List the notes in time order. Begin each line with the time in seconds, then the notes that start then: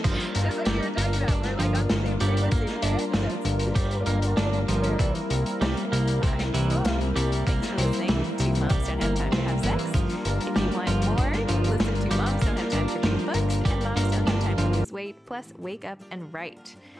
0.04 G1 F3 G3 A#3 D4 F4 A#4, kick, closed hi-hat, crash
0.20 closed hi-hat
0.35 G1, closed hi-hat
0.51 closed hi-hat
0.65 G1 G3, snare, closed hi-hat
0.82 closed hi-hat
0.97 G1 A#3, closed hi-hat
1.13 closed hi-hat
1.28 G1 D4, kick, closed hi-hat
1.43 snare, closed hi-hat
1.59 G1 F3, closed hi-hat
1.75 closed hi-hat
1.89 G1, snare, closed hi-hat
2.06 closed hi-hat
2.20 G1 G3, closed hi-hat
2.37 closed hi-hat
2.51 G1 A#3, kick, closed hi-hat
2.67 snare, closed hi-hat
2.82 G1 D4, closed hi-hat
2.99 closed hi-hat
3.13 G1 F3, snare, closed hi-hat
3.29 closed hi-hat
3.45 G1, closed hi-hat
3.59 closed hi-hat
3.75 G1 G3, kick, closed hi-hat
3.91 closed hi-hat
4.06 G1 A#3, closed hi-hat
4.22 closed hi-hat
4.37 G1 D4, snare, closed hi-hat
4.53 closed hi-hat
4.68 G1 F3, closed hi-hat
4.83 closed hi-hat
4.99 C2 E3 C4 E4, kick, closed hi-hat
5.15 closed hi-hat
5.30 C2, closed hi-hat
5.46 closed hi-hat
5.61 C2 G3, snare, closed hi-hat
5.77 closed hi-hat
5.92 C2 A#3, closed hi-hat
6.07 closed hi-hat
6.23 C2 C4, kick, closed hi-hat
6.39 snare, closed hi-hat
6.54 C2 E3, closed hi-hat
6.70 closed hi-hat
6.85 C2, snare, closed hi-hat
7.01 closed hi-hat
7.16 C2 G3, closed hi-hat
7.32 closed hi-hat
7.47 C2 A#3, kick, closed hi-hat
7.62 snare, closed hi-hat
7.77 C2 C4, closed hi-hat
7.93 closed hi-hat
8.08 C2 E3, snare, closed hi-hat
8.24 closed hi-hat
8.39 C2, closed hi-hat
8.55 closed hi-hat
8.69 C2 G3, kick, closed hi-hat
8.86 closed hi-hat
9.01 G1 A#3, closed hi-hat
9.16 closed hi-hat
9.32 C2 C4, snare, closed hi-hat
9.48 closed hi-hat
9.63 G1 E3, closed hi-hat
9.79 closed hi-hat
9.94 G1 F3 D4 F4 A#4, kick, closed hi-hat
10.09 closed hi-hat
10.25 G1, closed hi-hat
10.40 closed hi-hat
10.56 G1 G3, snare, closed hi-hat
10.71 closed hi-hat
10.87 G1 F3, closed hi-hat
11.02 closed hi-hat
11.18 G1 D4, kick, closed hi-hat
11.33 snare, closed hi-hat
11.48 G1 F3, closed hi-hat
11.64 closed hi-hat
11.79 G1, snare, closed hi-hat
11.95 closed hi-hat
12.11 G1 G3, closed hi-hat
12.26 closed hi-hat
12.41 G1 A#3, kick, closed hi-hat
12.57 snare, closed hi-hat
12.72 G1 D4, closed hi-hat
12.88 closed hi-hat
13.03 G1 F3, snare, closed hi-hat
13.19 closed hi-hat
13.34 G1, closed hi-hat
13.50 closed hi-hat
13.65 G1 G3, kick, closed hi-hat
13.81 closed hi-hat
13.96 G1 A#3, closed hi-hat
14.12 closed hi-hat
14.27 G1 D4, snare, closed hi-hat
14.42 closed hi-hat
14.58 G1 F3, closed hi-hat
14.73 closed hi-hat